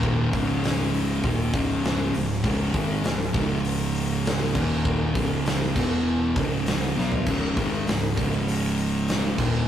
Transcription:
0.00 0.29 D#1 medium
0.00 0.32 D#2 loud
0.00 0.32 A#2 loud
0.00 0.32 D#3 loud
0.00 kick loud
0.33 1.20 C#1 loud
0.33 1.23 C#2 medium
0.33 1.23 G#2 loud
0.33 1.23 C#3 loud
0.33 kick loud
0.33 open hi-hat medium
0.64 snare loud
0.64 open hi-hat medium
0.94 open hi-hat medium
1.23 1.52 D#1 loud
1.23 1.53 D#2 loud
1.23 1.53 A#2 loud
1.23 1.54 D#3 loud
1.23 kick loud
1.23 open hi-hat medium
1.54 2.10 C#1 loud
1.54 2.13 C#2 medium
1.54 2.14 G#2 medium
1.54 2.14 C#3 loud
1.54 kick loud
1.54 open hi-hat medium
1.84 snare loud
1.84 open hi-hat medium
2.14 2.43 C#1 medium
2.14 2.39 C#2 medium
2.14 2.39 G#2 medium
2.14 open hi-hat medium
2.31 snare soft
2.43 2.72 C#1 loud
2.43 2.73 C#2 loud
2.43 2.73 G#2 loud
2.43 2.73 C#3 loud
2.43 kick loud
2.43 open hi-hat medium
2.74 3.02 G#1 loud
2.74 3.04 G#2 loud
2.74 3.04 D#3 loud
2.74 3.04 G#3 loud
2.74 kick loud
2.74 open hi-hat medium
3.04 3.33 C#1 medium
3.04 3.29 C#2 medium
3.04 3.29 G#2 medium
3.04 snare loud
3.04 open hi-hat medium
3.33 4.51 C#1 loud
3.33 4.54 C#2 medium
3.33 4.54 G#2 loud
3.33 4.54 C#3 loud
3.33 kick loud
3.33 open hi-hat medium
3.65 open hi-hat medium
3.95 open hi-hat medium
4.25 snare loud
4.25 open hi-hat loud
4.55 5.12 D#1 loud
4.55 5.14 D#2 loud
4.55 5.14 A#2 loud
4.55 5.15 D#3 loud
4.55 kick loud
4.55 crash loud
4.73 snare soft
4.85 kick loud
5.15 5.72 C#1 loud
5.15 5.75 C#2 medium
5.15 5.75 G#2 medium
5.15 5.75 C#3 medium
5.15 kick loud
5.15 open hi-hat medium
5.46 snare loud
5.46 open hi-hat medium
5.76 6.32 E1 medium
5.76 6.36 E2 loud
5.76 6.36 B2 medium
5.76 6.36 E3 medium
5.76 kick loud
5.76 crash loud
6.36 6.93 C#1 loud
6.36 6.96 C#2 medium
6.36 6.96 G#2 loud
6.36 6.96 C#3 loud
6.36 kick loud
6.36 open hi-hat medium
6.66 snare loud
6.66 open hi-hat medium
6.96 7.25 B1 loud
6.96 7.26 B2 medium
6.96 7.26 F#3 loud
6.96 7.26 B3 loud
6.96 snare medium
7.12 floor tom medium
7.26 7.55 C#1 loud
7.26 7.56 C#2 loud
7.26 7.57 G#2 loud
7.26 7.57 C#3 loud
7.26 kick loud
7.26 crash loud
7.56 7.85 G#1 loud
7.56 7.87 G#2 medium
7.56 7.87 D#3 medium
7.56 7.87 G#3 loud
7.56 kick loud
7.56 open hi-hat medium
7.87 8.16 C#1 medium
7.87 8.12 C#2 medium
7.87 8.12 G#2 medium
7.87 snare loud
7.87 open hi-hat medium
8.17 9.34 C#1 medium
8.17 9.37 C#2 medium
8.17 9.37 G#2 medium
8.17 9.37 C#3 loud
8.17 kick loud
8.17 open hi-hat medium
8.48 open hi-hat medium
8.78 open hi-hat medium
9.08 snare loud
9.08 open hi-hat medium
9.37 9.68 D#1 loud
9.37 9.68 D#2 medium
9.37 9.68 A#2 loud
9.37 9.68 D#3 loud
9.37 kick loud
9.37 crash loud

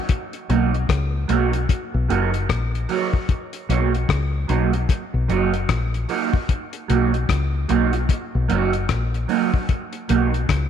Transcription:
0.09 kick loud
0.09 closed hi-hat medium
0.33 closed hi-hat medium
0.49 0.85 B1 medium
0.49 0.70 F#3 medium
0.49 0.71 A#3 medium
0.49 0.71 D#4 medium
0.49 0.71 F#4 medium
0.49 closed hi-hat medium
0.74 closed hi-hat soft
0.89 1.25 C#2 medium
0.89 kick loud
0.89 cross-stick loud
0.89 closed hi-hat loud
1.28 1.65 B1 medium
1.28 1.50 F#3 medium
1.28 1.50 A#3 medium
1.28 1.50 D#4 medium
1.28 1.51 F#4 medium
1.28 closed hi-hat medium
1.53 muted clean electric guitar stroke soft
1.53 closed hi-hat medium
1.69 kick loud
1.69 closed hi-hat medium
1.94 2.08 B1 medium
2.09 2.45 F#1 medium
2.09 2.30 F#3 medium
2.09 2.30 A#3 loud
2.09 2.31 D#4 loud
2.09 2.31 F#4 loud
2.09 closed hi-hat medium
2.34 closed hi-hat medium
2.49 2.85 A#1 medium
2.49 kick loud
2.49 cross-stick loud
2.49 closed hi-hat medium
2.75 closed hi-hat soft
2.89 3.10 F#3 medium
2.89 3.10 A#3 medium
2.89 3.11 D#4 medium
2.89 3.11 F#4 medium
2.89 open hi-hat medium
3.13 kick medium
3.29 kick loud
3.29 closed hi-hat medium
3.53 closed hi-hat medium
3.69 4.05 B1 medium
3.69 3.90 F#3 medium
3.69 3.90 A#3 medium
3.69 3.91 D#4 medium
3.69 3.91 F#4 medium
3.69 closed hi-hat medium
3.94 closed hi-hat soft
4.09 4.45 C#2 medium
4.09 kick loud
4.09 cross-stick loud
4.09 closed hi-hat medium
4.48 4.85 B1 medium
4.48 4.70 F#3 medium
4.48 4.70 A#3 medium
4.48 4.71 D#4 medium
4.48 4.71 F#4 medium
4.48 closed hi-hat medium
4.73 muted clean electric guitar stroke soft
4.73 closed hi-hat medium
4.89 kick loud
4.89 closed hi-hat medium
5.14 5.28 B1 medium
5.28 5.65 F#1 medium
5.28 5.50 F#3 medium
5.28 5.50 A#3 medium
5.28 5.50 D#4 medium
5.28 5.51 F#4 loud
5.28 closed hi-hat medium
5.54 closed hi-hat medium
5.69 6.05 A#1 medium
5.69 kick loud
5.69 cross-stick loud
5.69 closed hi-hat medium
5.94 closed hi-hat soft
6.09 6.30 F#3 medium
6.09 6.30 A#3 medium
6.09 6.31 D#4 medium
6.09 6.31 F#4 medium
6.09 open hi-hat medium
6.33 kick loud
6.49 kick loud
6.49 closed hi-hat medium
6.73 closed hi-hat medium
6.88 7.25 B1 medium
6.88 7.10 F#3 medium
6.88 7.10 A#3 medium
6.88 7.10 D#4 medium
6.88 7.11 F#4 medium
6.88 closed hi-hat medium
7.14 closed hi-hat soft
7.29 7.65 C#2 medium
7.29 kick loud
7.29 cross-stick loud
7.29 closed hi-hat loud
7.68 8.05 B1 medium
7.68 7.90 F#3 medium
7.68 7.90 A#3 medium
7.68 7.90 D#4 medium
7.68 7.91 F#4 medium
7.68 closed hi-hat medium
7.93 muted clean electric guitar stroke medium
7.93 closed hi-hat medium
8.09 kick loud
8.09 closed hi-hat loud
8.35 8.48 B1 medium
8.48 8.86 F#1 medium
8.48 8.70 F#3 medium
8.48 8.70 A#3 medium
8.48 8.70 D#4 medium
8.48 8.70 F#4 loud
8.48 closed hi-hat medium
8.73 closed hi-hat medium
8.89 9.25 A#1 medium
8.89 kick medium
8.89 cross-stick loud
8.89 closed hi-hat medium
9.14 closed hi-hat soft
9.28 9.50 F#3 medium
9.28 9.50 A#3 medium
9.28 9.50 D#4 medium
9.28 9.51 F#4 medium
9.28 open hi-hat medium
9.54 kick medium
9.69 kick medium
9.69 closed hi-hat medium
9.93 closed hi-hat medium
10.09 10.45 B1 medium
10.09 10.30 F#3 medium
10.09 10.30 A#3 medium
10.09 10.31 D#4 medium
10.09 10.31 F#4 medium
10.09 closed hi-hat medium
10.34 closed hi-hat soft
10.49 10.70 C#2 medium
10.49 kick loud
10.49 cross-stick loud
10.49 closed hi-hat loud

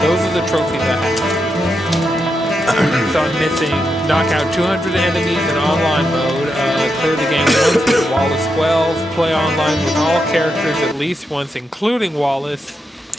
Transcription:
0.00 1.56 E2 medium
0.00 2.07 B2 medium
0.00 0.50 E3 medium
0.00 0.57 A3 medium
0.08 0.18 E4 soft
0.19 0.28 E4 soft
0.29 0.40 E4 soft
0.39 0.48 E4 soft
0.39 tabla tin medium
0.39 tabla ge medium
0.49 1.02 E3 medium
0.49 0.60 E4 soft
0.60 0.70 E4 soft
0.60 tabla na medium
0.70 0.89 E4 soft
0.70 tabla ke medium
0.79 1.01 B3 loud
0.79 tabla tin medium
0.79 tabla ge medium
0.90 1.10 E4 soft
1.02 2.60 E3 medium
1.02 1.22 A3 loud
1.02 tabla na medium
1.11 1.31 E4 soft
1.11 tabla ke medium
1.22 1.49 G3 medium
1.22 tabla na medium
1.22 tabla ge medium
1.34 1.53 E4 soft
1.50 1.53 G3 medium
1.55 3.64 E2 medium
1.55 1.65 F3 medium
1.64 1.86 G3 medium
1.64 tabla tin medium
1.64 tabla ge medium
1.75 1.94 E4 soft
1.85 2.25 E3 medium
1.85 tabla na medium
1.95 2.06 E4 soft
1.95 tabla ke medium
2.05 4.16 B2 medium
2.05 2.17 E4 soft
2.05 tabla na medium
2.18 2.29 E4 soft
2.26 2.48 E4 soft
2.26 tabla na medium
2.44 2.48 A3 medium
2.44 tabla tin medium
2.49 2.68 G3 medium
2.58 3.14 E3 medium
2.58 2.77 E4 soft
2.68 2.91 A3 medium
2.68 tabla na medium
2.79 2.98 E4 soft
2.88 3.11 B3 loud
2.88 tabla tin medium
3.00 3.19 E4 soft
3.13 4.67 E3 medium
3.13 3.32 C4 loud
3.21 3.40 E4 soft
3.30 4.14 B3 loud
3.30 tabla te medium
3.41 3.51 E4 soft
3.41 tabla te medium
3.51 3.60 E4 soft
3.51 tabla ke medium
3.61 5.71 E2 medium
3.61 3.70 E4 soft
3.61 tabla te medium
3.72 3.82 E4 soft
3.72 tabla na medium
3.72 tabla ge medium
3.83 4.01 E4 soft
3.93 tabla ge medium
4.03 4.22 E4 soft
4.13 6.21 B2 medium
4.13 4.71 A3 medium
4.13 tabla na loud
4.13 tabla ge loud
4.23 4.33 E4 soft
4.34 4.43 E4 soft
4.44 4.55 E4 soft
4.54 4.74 E4 soft
4.54 tabla tin medium
4.54 tabla ge medium
4.67 5.17 E3 medium
4.75 tabla na medium
4.85 5.04 E4 soft
4.94 5.14 B3 loud
4.94 tabla tin medium
4.94 tabla ge medium
5.05 5.23 E4 soft
5.14 6.73 E3 medium
5.14 5.34 A3 loud
5.24 5.44 E4 soft
5.35 5.66 G3 medium
5.35 tabla na medium
5.35 tabla ge medium
5.55 5.74 E4 soft
5.55 tabla ge medium
5.65 5.75 F3 medium
5.71 7.74 E2 medium
5.75 5.94 G3 medium
5.75 tabla tin medium
5.75 tabla ge medium
5.85 6.03 E4 soft
5.95 6.33 E3 medium
5.95 tabla na medium
6.05 6.12 E4 soft
6.13 6.23 E4 soft
6.13 tabla te medium
6.21 8.23 B2 medium
6.21 6.34 E4 soft
6.35 6.43 E4 soft
6.35 tabla te medium
6.44 6.64 E4 soft
6.55 6.77 G3 medium
6.55 tabla tin medium
6.66 6.85 E4 soft
6.73 7.26 E3 medium
6.73 6.98 A3 loud
6.77 tabla na medium
6.86 7.05 E4 soft
6.97 7.17 B3 medium
6.97 tabla tin medium
7.17 7.37 C4 loud
7.17 tabla na medium
7.26 8.74 E3 medium
7.26 7.46 E4 soft
7.38 8.18 B3 loud
7.38 tabla na medium
7.38 tabla ge medium
7.47 7.58 E4 soft
7.56 7.67 E4 soft
7.56 tabla te medium
7.68 7.76 E4 soft
7.74 9.73 E2 medium
7.74 7.96 E4 soft
7.74 tabla te medium
7.87 tabla te medium
7.97 8.16 E4 soft
7.97 tabla ke medium
8.07 tabla te medium
8.17 8.74 A3 medium
8.17 tabla na loud
8.17 tabla ge loud
8.24 10.22 B2 medium
8.28 8.37 E4 soft
8.38 8.48 E4 soft
8.49 8.67 E4 soft
8.56 tabla tin medium
8.56 tabla ge medium
8.68 8.77 E4 soft
8.74 9.24 E3 medium
8.74 tabla na medium
8.79 8.86 E4 soft
8.87 9.06 E4 soft
8.96 tabla tin medium
8.96 tabla ge medium
9.16 9.35 E4 soft
9.16 tabla na medium
9.24 10.73 E3 medium
9.24 tabla ke medium
9.35 9.46 G3 medium
9.35 tabla na medium
9.35 tabla ge medium
9.47 9.57 B3 medium
9.57 9.67 C4 medium
9.67 9.85 D4 medium
9.74 10.92 E2 medium
9.74 9.85 E4 soft
9.74 tabla tin medium
9.74 tabla ge medium
9.86 9.94 E4 loud
9.95 10.05 D4 loud
9.95 tabla na medium
10.06 10.25 C4 medium
10.16 10.33 E4 soft
10.16 tabla na medium
10.23 10.92 B2 medium
10.23 10.34 A3 medium
10.34 10.45 E4 soft
10.46 10.63 E4 soft
10.55 10.73 G3 medium
10.55 tabla tin medium
10.64 10.82 E4 soft
10.73 10.92 E3 medium
10.73 10.92 A3 loud
10.73 tabla na medium
10.83 10.92 E4 soft

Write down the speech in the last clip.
Those are the trophies I have. so I'm missing knock out 200 enemies in online mode. Uh, clear the game once with Wallace Wells. Play online with all characters at least once, including Wallace